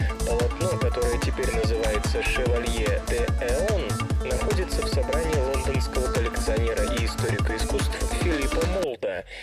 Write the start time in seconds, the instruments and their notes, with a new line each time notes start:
Already playing: synth drone A3 E4
0.09 synth arpeggio sound A3, analog synth lead A4, closed hi-hat, high woodblock
0.20 analog synth bass A1, synth arpeggio sound A3, analog synth lead A4, open hi-hat, ride
0.30 analog synth bass A1, synth arpeggio sound A#3, analog synth lead A5, closed hi-hat
0.40 synth arpeggio sound A#3, analog synth lead A4, kick, clap, closed hi-hat, ride
0.51 synth arpeggio sound C#4, analog synth lead A4, closed hi-hat, high woodblock
0.61 analog synth bass A2, synth arpeggio sound A3, analog synth lead E5, open hi-hat, ride
0.71 analog synth bass A2, synth arpeggio sound A3, analog synth lead A4, closed hi-hat
0.81 synth arpeggio sound A3, analog synth lead A4, kick, closed hi-hat, ride, high woodblock
0.92 synth arpeggio sound A#3, analog synth lead E5, closed hi-hat
1.02 analog synth bass A#1, synth arpeggio sound A#3, analog synth lead A4, open hi-hat, ride
1.12 analog synth bass A#1, synth arpeggio sound C#4, analog synth lead A4, closed hi-hat
1.22 synth arpeggio sound A3, analog synth lead D5, kick, clap, closed hi-hat, ride, high woodblock
1.33 synth arpeggio sound A3, analog synth lead A4, closed hi-hat
1.43 analog synth bass A1, synth arpeggio sound A3, analog synth lead A4, open hi-hat, ride
1.53 analog synth bass A1, synth arpeggio sound A#3, analog synth lead E5, closed hi-hat
1.64 synth arpeggio sound A#3, analog synth lead A4, kick, closed hi-hat, ride, high woodblock
1.74 synth arpeggio sound C#4, analog synth lead G5, closed hi-hat
1.84 analog synth bass A1, synth arpeggio sound A#3, clap, open hi-hat, ride, zap
1.94 analog synth bass A1, synth arpeggio sound A#3, closed hi-hat, high woodblock
2.05 synth arpeggio sound A3, kick, clap, closed hi-hat, ride
2.15 synth arpeggio sound C#4, closed hi-hat
2.25 analog synth bass E1, synth arpeggio sound A4, open hi-hat, ride
2.35 analog synth bass E1, synth arpeggio sound A3, closed hi-hat, high woodblock
2.46 synth arpeggio sound A3, analog synth lead A4, synth drone A4, kick, closed hi-hat, ride
2.56 analog synth lead A3, synth arpeggio sound A#3, closed hi-hat, high woodblock
2.66 analog synth bass A1, analog synth lead A3, synth arpeggio sound A#3, open hi-hat, ride
2.77 analog synth bass A1, synth arpeggio sound C#4, analog synth lead A4, closed hi-hat
2.87 synth arpeggio sound A3, analog synth lead A3, kick, clap, closed hi-hat, ride, high woodblock
2.97 synth arpeggio sound A3, analog synth lead A3, closed hi-hat
3.07 analog synth bass A1, synth arpeggio sound A3, analog synth lead D5, open hi-hat, ride
3.18 analog synth bass A1, analog synth lead A3, synth arpeggio sound A#3, closed hi-hat
3.28 synth arpeggio sound A#3, analog synth lead C#5, kick, closed hi-hat, ride, high woodblock
3.38 analog synth lead A3, synth arpeggio sound C#4, closed hi-hat
3.48 analog synth bass A1, synth arpeggio sound A3, analog synth lead A3, open hi-hat, ride
3.59 analog synth bass A1, synth arpeggio sound A3, analog synth lead D5, closed hi-hat
3.69 synth arpeggio sound A3, analog synth lead A3, kick, clap, closed hi-hat, ride, high woodblock
3.79 analog synth lead A3, synth arpeggio sound A#3, closed hi-hat
3.90 analog synth bass A2, synth arpeggio sound A#3, analog synth lead A4, open hi-hat, ride
4.00 analog synth bass A2, analog synth lead A3, synth arpeggio sound C#4, closed hi-hat, high woodblock
4.10 analog synth lead A3, synth arpeggio sound A3, kick, closed hi-hat, ride
4.20 synth arpeggio sound A3, analog synth lead A4, closed hi-hat
4.31 analog synth bass A#1, synth arpeggio sound A3, analog synth lead A3, open hi-hat, ride
4.41 analog synth bass A#1, analog synth lead A3, synth arpeggio sound A#3, closed hi-hat, high woodblock
4.51 synth arpeggio sound A#3, analog synth lead G4, kick, clap, closed hi-hat, ride
4.61 analog synth lead A3, synth arpeggio sound C#4, closed hi-hat
4.72 analog synth bass A1, synth arpeggio sound A3, analog synth lead A3, open hi-hat, ride
4.82 analog synth bass A1, synth arpeggio sound A3, analog synth lead A4, closed hi-hat, high woodblock
4.92 synth arpeggio sound A3, analog synth lead A3, kick, closed hi-hat, ride
5.03 synth arpeggio sound A#3, analog synth lead A4, closed hi-hat
5.13 analog synth bass A#1, synth arpeggio sound A#3, open hi-hat, ride, high woodblock
5.23 analog synth bass A#1, synth arpeggio sound C#4, closed hi-hat
5.33 synth arpeggio sound A3, kick, clap, closed hi-hat, ride
5.44 synth arpeggio sound A3, closed hi-hat
5.54 analog synth bass C#2, synth arpeggio sound A3, open hi-hat, ride, high woodblock
5.64 analog synth bass C#2, synth arpeggio sound A#3, closed hi-hat
5.74 synth arpeggio sound A#3, analog synth lead A4, kick, closed hi-hat, ride
5.85 analog synth lead A3, synth arpeggio sound C#4, closed hi-hat
5.95 analog synth bass A1, synth arpeggio sound A3, analog synth lead A3, open hi-hat, ride, high woodblock
6.05 analog synth bass A1, synth arpeggio sound A3, analog synth lead A4, closed hi-hat
6.16 synth arpeggio sound A3, analog synth lead A3, kick, clap, closed hi-hat, ride
6.26 analog synth lead A3, synth arpeggio sound A#3, closed hi-hat, high woodblock
6.36 analog synth bass A1, synth arpeggio sound A#3, analog synth lead D5, open hi-hat, ride
6.46 analog synth bass A1, analog synth lead A3, synth arpeggio sound C#4, closed hi-hat
6.57 synth arpeggio sound A3, analog synth lead C#5, kick, closed hi-hat, ride
6.67 synth arpeggio sound A3, analog synth lead A3, closed hi-hat, high woodblock
6.77 analog synth bass A1, synth arpeggio sound A3, analog synth lead A3, open hi-hat, ride
6.88 analog synth bass A1, synth arpeggio sound A#3, analog synth lead D5, closed hi-hat
6.98 analog synth lead A3, synth arpeggio sound A#3, kick, clap, closed hi-hat, ride
7.08 analog synth lead A3, synth arpeggio sound C#4, closed hi-hat, high woodblock
7.18 analog synth bass A2, synth arpeggio sound A3, analog synth lead A4, open hi-hat, ride
7.29 analog synth bass A2, synth arpeggio sound A3, analog synth lead A3, closed hi-hat
7.39 synth arpeggio sound A3, analog synth lead A3, kick, closed hi-hat, ride, high woodblock
7.49 synth arpeggio sound A#3, analog synth lead A4, closed hi-hat
7.59 analog synth bass A#1, analog synth lead A3, synth arpeggio sound A#3, open hi-hat, ride
7.70 analog synth bass A#1, analog synth lead A3, synth arpeggio sound C#4, closed hi-hat
7.80 synth arpeggio sound A3, analog synth lead A4, kick, clap, closed hi-hat, ride, high woodblock
7.90 analog synth lead A3, synth arpeggio sound A3, closed hi-hat
8.01 analog synth bass A1, analog synth lead A3, synth arpeggio sound A3, open hi-hat, ride
8.11 analog synth bass A1, synth arpeggio sound A#3, analog synth lead F4, closed hi-hat
8.21 analog synth lead A3, synth arpeggio sound A#3, kick, snare, closed hi-hat, ride, high woodblock
8.31 synth arpeggio sound C#4, analog synth lead D4, snare, closed hi-hat
8.42 analog synth bass G1, synth arpeggio sound A#4, open hi-hat, ride
8.52 analog synth bass G1, synth arpeggio sound C#4, snare, closed hi-hat, high woodblock
8.62 synth arpeggio sound G3, kick, snare, clap, closed hi-hat, ride
8.72 synth arpeggio sound A3, closed hi-hat